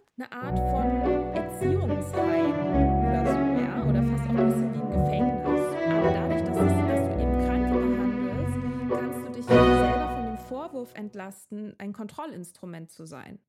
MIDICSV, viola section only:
0, 0, Header, 1, 2, 480
1, 0, Start_track
1, 0, Key_signature, 2, "minor"
1, 0, Tempo, 553506
1, 436, Time_signature, 4, 2, 24, 8
1, 5713, Tempo, 583090
1, 9637, End_track
2, 0, Start_track
2, 0, Title_t, "Viola section"
2, 0, Program_c, 0, 48
2, 912, Note_on_c, 0, 66, 48
2, 1273, Note_off_c, 0, 66, 0
2, 1868, Note_on_c, 0, 66, 52
2, 2232, Note_off_c, 0, 66, 0
2, 2830, Note_on_c, 0, 66, 56
2, 3188, Note_off_c, 0, 66, 0
2, 3788, Note_on_c, 0, 66, 57
2, 4144, Note_off_c, 0, 66, 0
2, 4745, Note_on_c, 0, 66, 58
2, 5101, Note_off_c, 0, 66, 0
2, 5219, Note_on_c, 0, 67, 55
2, 5582, Note_off_c, 0, 67, 0
2, 5708, Note_on_c, 0, 67, 54
2, 6060, Note_off_c, 0, 67, 0
2, 6653, Note_on_c, 0, 66, 51
2, 7015, Note_off_c, 0, 66, 0
2, 7624, Note_on_c, 0, 66, 49
2, 7989, Note_off_c, 0, 66, 0
2, 8108, Note_on_c, 0, 66, 64
2, 8380, Note_off_c, 0, 66, 0
2, 9637, End_track
0, 0, End_of_file